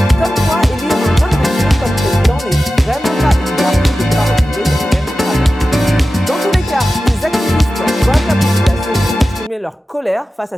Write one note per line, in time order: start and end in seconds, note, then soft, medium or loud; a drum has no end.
0.00 0.87 G3 medium
0.00 2.20 G3 medium
0.00 0.87 A#3 medium
0.00 2.20 A#3 medium
0.00 0.87 D4 medium
0.00 0.88 F4 medium
0.00 2.20 F4 medium
0.00 0.88 C5 medium
0.00 2.20 A5 medium
0.09 0.20 G1 loud
0.09 kick loud
0.09 closed hi-hat medium
0.09 high conga loud
0.09 cabasa medium
0.09 shaker medium
0.25 closed hi-hat medium
0.25 cabasa soft
0.25 shaker soft
0.36 0.47 G1 medium
0.36 open hi-hat loud
0.36 high bongo medium
0.36 shaker medium
0.51 muted fingered electric bass stroke soft
0.51 closed hi-hat medium
0.51 high conga medium
0.51 cabasa medium
0.51 shaker medium
0.63 0.74 G1 loud
0.63 kick loud
0.63 snare loud
0.63 closed hi-hat medium
0.63 cabasa medium
0.63 shaker medium
0.79 closed hi-hat medium
0.79 cabasa soft
0.79 shaker soft
0.89 1.41 G3 medium
0.89 1.41 A#3 medium
0.89 1.41 D4 medium
0.89 1.41 F4 medium
0.89 1.41 A4 medium
0.89 muted fingered electric bass stroke soft
0.89 open hi-hat loud
0.89 high bongo medium
0.89 high conga medium
0.89 shaker medium
1.04 1.13 F1 medium
1.04 closed hi-hat medium
1.04 cabasa medium
1.04 shaker medium
1.17 kick loud
1.17 closed hi-hat medium
1.17 cabasa medium
1.17 shaker medium
1.31 1.40 D2 loud
1.31 kick medium
1.31 closed hi-hat medium
1.31 high bongo medium
1.31 cabasa soft
1.31 shaker soft
1.43 2.22 G3 medium
1.43 2.23 A#3 medium
1.43 2.23 D4 medium
1.43 2.23 F4 medium
1.43 2.23 C5 medium
1.43 open hi-hat loud
1.43 high conga medium
1.43 low conga medium
1.43 shaker medium
1.58 2.05 G1 medium
1.58 closed hi-hat medium
1.58 low conga medium
1.58 cabasa medium
1.58 shaker medium
1.71 kick loud
1.71 snare loud
1.71 closed hi-hat medium
1.71 cabasa medium
1.71 shaker medium
1.84 closed hi-hat medium
1.84 high bongo soft
1.84 high conga loud
1.84 cabasa soft
1.84 shaker soft
1.98 open hi-hat loud
1.98 shaker medium
2.12 2.21 G1 medium
2.12 closed hi-hat medium
2.12 cabasa medium
2.12 shaker soft
2.24 2.35 D2 loud
2.24 6.49 C5 medium
2.24 6.49 F#5 medium
2.24 kick loud
2.24 closed hi-hat medium
2.24 high bongo medium
2.24 high conga medium
2.24 cabasa medium
2.24 shaker medium
2.39 closed hi-hat medium
2.39 cabasa soft
2.39 shaker soft
2.51 2.61 D2 medium
2.51 open hi-hat loud
2.51 shaker medium
2.66 muted fingered electric bass stroke soft
2.66 closed hi-hat medium
2.66 high conga medium
2.66 cabasa medium
2.66 shaker medium
2.78 2.88 D2 loud
2.78 kick loud
2.78 snare loud
2.78 closed hi-hat medium
2.78 high bongo medium
2.78 cabasa medium
2.78 shaker medium
2.93 closed hi-hat medium
2.93 cabasa soft
2.93 shaker soft
3.04 3.55 F#3 medium
3.04 3.55 C4 medium
3.04 3.55 D4 medium
3.04 3.55 D#4 medium
3.04 3.56 A4 medium
3.04 open hi-hat medium
3.04 high conga medium
3.04 shaker medium
3.19 3.28 C2 medium
3.19 closed hi-hat medium
3.19 high bongo medium
3.19 cabasa medium
3.19 shaker medium
3.31 kick loud
3.31 closed hi-hat medium
3.31 cabasa medium
3.31 shaker medium
3.46 closed hi-hat medium
3.46 cabasa soft
3.46 shaker soft
3.57 5.16 F#3 medium
3.57 5.16 C4 medium
3.57 5.16 D4 medium
3.57 5.16 D#4 medium
3.57 5.17 D5 medium
3.57 open hi-hat loud
3.57 high conga medium
3.57 shaker medium
3.73 3.81 F#2 medium
3.73 kick medium
3.73 closed hi-hat medium
3.73 high bongo soft
3.73 cabasa medium
3.73 shaker medium
3.85 kick loud
3.85 snare loud
3.85 closed hi-hat medium
3.85 cabasa medium
3.85 shaker medium
3.99 4.32 A1 medium
3.99 closed hi-hat medium
3.99 high conga medium
3.99 cabasa soft
3.99 shaker soft
4.11 open hi-hat loud
4.11 high bongo medium
4.11 low conga medium
4.11 shaker medium
4.26 closed hi-hat medium
4.26 cabasa medium
4.26 shaker medium
4.38 4.49 D2 loud
4.38 kick loud
4.38 closed hi-hat medium
4.38 high conga medium
4.38 cabasa medium
4.38 shaker medium
4.53 closed hi-hat medium
4.53 cabasa soft
4.53 shaker soft
4.65 4.75 D2 medium
4.65 open hi-hat loud
4.65 high bongo medium
4.65 low conga medium
4.65 shaker medium
4.80 closed hi-hat medium
4.80 high conga medium
4.80 cabasa medium
4.80 shaker medium
4.91 5.02 D2 loud
4.91 kick loud
4.91 snare loud
4.91 closed hi-hat medium
4.91 cabasa medium
4.91 shaker medium
5.07 closed hi-hat medium
5.07 high bongo loud
5.07 cabasa soft
5.07 shaker soft
5.18 5.69 F#3 medium
5.18 5.70 C4 medium
5.18 5.70 D4 medium
5.18 5.70 D#4 medium
5.18 5.70 A4 medium
5.18 muted fingered electric bass stroke soft
5.18 open hi-hat loud
5.18 high conga medium
5.18 shaker medium
5.34 5.42 C2 medium
5.34 closed hi-hat medium
5.34 cabasa medium
5.34 shaker medium
5.46 kick loud
5.46 closed hi-hat medium
5.46 cabasa medium
5.46 shaker medium
5.60 kick medium
5.60 closed hi-hat medium
5.60 high bongo medium
5.60 cabasa soft
5.60 shaker soft
5.71 5.83 A1 medium
5.71 6.51 F#3 medium
5.71 6.51 C4 medium
5.71 6.51 D4 medium
5.71 6.52 D#4 medium
5.71 6.52 D5 medium
5.71 open hi-hat loud
5.71 high conga medium
5.71 low conga medium
5.71 shaker medium
5.87 6.04 A1 loud
5.87 closed hi-hat medium
5.87 low conga medium
5.87 cabasa medium
5.87 shaker medium
6.00 kick loud
6.00 snare loud
6.00 closed hi-hat medium
6.00 high bongo medium
6.00 cabasa medium
6.00 shaker medium
6.14 6.22 F#2 medium
6.14 closed hi-hat medium
6.14 high conga medium
6.14 cabasa soft
6.14 shaker soft
6.26 open hi-hat loud
6.26 shaker loud
6.41 closed hi-hat medium
6.41 cabasa medium
6.41 shaker soft
6.53 6.63 G1 loud
6.53 9.47 G3 medium
6.53 9.47 A#3 medium
6.53 9.47 F4 medium
6.53 9.47 A5 medium
6.53 kick loud
6.53 closed hi-hat medium
6.53 crash medium
6.53 high conga medium
6.53 cabasa medium
6.53 shaker medium
6.67 closed hi-hat medium
6.67 high bongo medium
6.67 cabasa soft
6.67 shaker soft
6.80 6.90 G1 medium
6.80 open hi-hat loud
6.80 shaker medium
6.94 muted fingered electric bass stroke soft
6.94 closed hi-hat medium
6.94 high conga medium
6.94 cabasa medium
6.94 shaker medium
7.06 7.17 G1 loud
7.06 kick loud
7.06 snare loud
7.06 closed hi-hat medium
7.06 high bongo medium
7.06 cabasa medium
7.06 shaker medium
7.22 closed hi-hat medium
7.22 cabasa soft
7.22 shaker soft
7.33 7.84 G3 medium
7.33 7.84 A#3 medium
7.33 7.84 D4 medium
7.33 7.84 F4 medium
7.33 7.84 A4 medium
7.33 open hi-hat loud
7.33 high conga medium
7.33 shaker medium
7.48 7.56 F1 medium
7.48 closed hi-hat medium
7.48 cabasa medium
7.48 shaker medium
7.59 kick loud
7.59 closed hi-hat medium
7.59 high bongo soft
7.59 cabasa medium
7.59 shaker medium
7.75 closed hi-hat medium
7.75 cabasa soft
7.75 shaker soft
7.86 9.44 G3 medium
7.86 9.45 A#3 medium
7.86 9.45 D4 medium
7.86 9.45 F4 medium
7.86 9.45 C5 medium
7.86 open hi-hat loud
7.86 high conga medium
7.86 shaker medium
8.02 8.10 A#1 medium
8.02 kick medium
8.02 closed hi-hat medium
8.02 high bongo medium
8.02 cabasa medium
8.02 shaker medium
8.13 kick loud
8.13 snare loud
8.13 closed hi-hat medium
8.13 cabasa medium
8.13 shaker medium
8.29 8.61 G2 medium
8.29 closed hi-hat medium
8.29 high conga medium
8.29 cabasa soft
8.29 shaker soft
8.41 open hi-hat loud
8.41 low conga medium
8.41 shaker loud
8.55 closed hi-hat medium
8.55 high bongo medium
8.55 cabasa medium
8.55 shaker medium
8.67 8.77 G1 loud
8.67 kick loud
8.67 closed hi-hat medium
8.67 high conga loud
8.67 cabasa medium
8.67 shaker medium
8.83 closed hi-hat medium
8.83 cabasa soft
8.83 shaker soft
8.94 9.04 G1 medium
8.94 open hi-hat loud
8.94 high bongo medium
8.94 shaker medium
9.09 closed hi-hat medium
9.09 high conga medium
9.09 cabasa medium
9.09 shaker medium
9.20 9.31 G1 loud
9.20 kick loud
9.20 snare loud
9.20 closed hi-hat medium
9.20 cabasa medium
9.20 shaker medium
9.35 closed hi-hat medium
9.35 cabasa soft
9.35 shaker soft